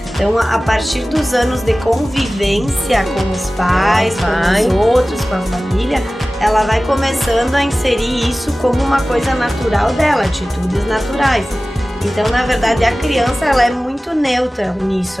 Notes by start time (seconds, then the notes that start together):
Already playing: D#1 D#3 F#3 A#3 F4 F#4 A#4 D#5 F5
0.04 closed hi-hat, cabasa
0.16 D#2, kick, clap, closed hi-hat, cabasa
0.29 closed hi-hat
0.41 D#2, open hi-hat, cabasa
0.54 closed hi-hat, high tom, cabasa
0.66 C#2 G#3 C#4 E4 G#4 C#5 D#5, kick, closed hi-hat, cabasa
0.79 closed hi-hat, high tom, cabasa
0.92 G#1, open hi-hat, cabasa
1.04 closed hi-hat, high tom, cabasa
1.17 C#2, kick, clap, closed hi-hat, cabasa
1.30 closed hi-hat
1.42 C#2, open hi-hat, cabasa
1.55 kick, closed hi-hat, cabasa
1.67 E2, kick, closed hi-hat, cabasa
1.80 clap, closed hi-hat, cabasa
1.92 E2, open hi-hat, high tom, cabasa
2.05 kick, closed hi-hat, high tom, cabasa
2.18 G#1, kick, clap, closed hi-hat, mid tom, cabasa
2.30 closed hi-hat, mid tom, cabasa
2.43 G#1, mid tom, open hi-hat, cabasa
2.56 closed hi-hat, mid tom, cabasa
2.68 F#1 F#3 A#3 C#4 F#4 G#4 A#4 C#5, kick, closed hi-hat, crash, cabasa
2.81 closed hi-hat, high tom, cabasa
2.93 F#1, open hi-hat, cabasa
3.06 C#5, closed hi-hat, high tom, cabasa
3.19 F#2, kick, clap, closed hi-hat, cabasa
3.32 closed hi-hat
3.44 F#1 F#4, open hi-hat, cabasa
3.57 closed hi-hat, cabasa
3.69 F#1 F#4 G#4 A#4 C#5, kick, closed hi-hat, cabasa
3.82 closed hi-hat, cabasa
3.94 F#2 A#4, open hi-hat, cabasa
4.07 closed hi-hat, cabasa
4.19 F#1, kick, clap, closed hi-hat, cabasa
4.32 closed hi-hat
4.45 F#1, open hi-hat, cabasa
4.58 closed hi-hat, high tom, cabasa
4.70 F#2 F#4 G#4 A#4 C#5, kick, closed hi-hat, cabasa
4.83 closed hi-hat, high tom, cabasa
4.95 C#2, open hi-hat, cabasa
5.08 C#5, closed hi-hat, high tom, cabasa
5.20 F#1, kick, clap, closed hi-hat, cabasa
5.33 closed hi-hat
5.46 F#1 F#4, open hi-hat, cabasa
5.58 closed hi-hat, cabasa
5.71 A#1 G#4, kick, closed hi-hat, cabasa
5.84 closed hi-hat, cabasa
5.96 A#1 F#4 G#4 A#4 C#5, open hi-hat, cabasa
6.09 closed hi-hat, cabasa
6.21 F#1, kick, clap, closed hi-hat, cabasa
6.34 closed hi-hat
6.46 F#1, open hi-hat, cabasa
6.59 closed hi-hat, cabasa
6.71 D#2 D#4 F4 F#4 A#4 D#5, kick, closed hi-hat, cabasa
6.85 closed hi-hat, high tom, cabasa
6.97 D#2, open hi-hat, cabasa
7.10 C#5, closed hi-hat, high tom, cabasa
7.22 D#1, kick, clap, closed hi-hat, cabasa
7.35 closed hi-hat
7.47 D#2 F#4, open hi-hat, cabasa
7.60 closed hi-hat, cabasa
7.72 D#2 F4 F#4 G#4 A#4 D#5, kick, closed hi-hat, cabasa
7.85 closed hi-hat, cabasa
7.98 D#1 A#4, open hi-hat, cabasa
8.11 closed hi-hat, cabasa
8.23 D#2, kick, clap, closed hi-hat, cabasa
8.36 closed hi-hat
8.48 D#2, open hi-hat, cabasa
8.61 closed hi-hat, high tom, cabasa
8.73 C#2 E3 C#4 D#4 E4 G#4 A#4 C#5 D#5, kick, closed hi-hat, cabasa
8.86 closed hi-hat, high tom, cabasa
8.99 G#1, open hi-hat, cabasa
9.11 C#5, closed hi-hat, high tom, cabasa
9.24 C#2, kick, clap, closed hi-hat, cabasa
9.37 closed hi-hat
9.49 C#2 F#4, clap, open hi-hat, cabasa
9.61 kick, closed hi-hat, cabasa
9.74 E2 G#4, kick, closed hi-hat, cabasa
9.87 closed hi-hat, cabasa
9.99 E2 C#5, open hi-hat, cabasa
10.12 closed hi-hat, cabasa
10.24 C#2, kick, clap, closed hi-hat, cabasa
10.38 closed hi-hat, cabasa
10.50 C#2, open hi-hat, cabasa
10.63 closed hi-hat, cabasa
10.75 F#1 F#3 A#3 C#4 F#4 G#4 A#4 C#5, kick, closed hi-hat, cabasa
10.88 closed hi-hat, high tom, cabasa
11.00 F#1, open hi-hat, cabasa
11.13 C#5, closed hi-hat, high tom, cabasa
11.25 F#2, kick, clap, closed hi-hat, cabasa
11.38 closed hi-hat
11.51 F#1 F#4, open hi-hat, cabasa
11.63 closed hi-hat, cabasa
11.76 F#1 F#4 G#4 A#4 C#5, kick, closed hi-hat, cabasa
11.89 closed hi-hat, cabasa
12.01 F#2 A#4, open hi-hat, cabasa
12.14 closed hi-hat, cabasa
12.26 F#1, kick, clap, closed hi-hat, cabasa
12.39 closed hi-hat
12.51 F#1, open hi-hat, cabasa
12.64 closed hi-hat, high tom, cabasa
12.77 F#2 F#4 G#4 A#4 C#5, kick, closed hi-hat, cabasa
12.90 closed hi-hat, high tom, cabasa
13.02 C#2, open hi-hat, cabasa
13.15 C#5, closed hi-hat, high tom, cabasa
13.27 F#1, kick, clap, closed hi-hat, cabasa
13.40 closed hi-hat
13.52 F#1 F#4, open hi-hat, cabasa
13.65 closed hi-hat, cabasa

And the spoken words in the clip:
Então, a partir dos anos de convivência com os pais, Com os outros, com a família, ela vai começando a inserir isso como uma coisa natural dela, atitudes naturais. Então, na verdade, a criança ela é muito neutra nisso.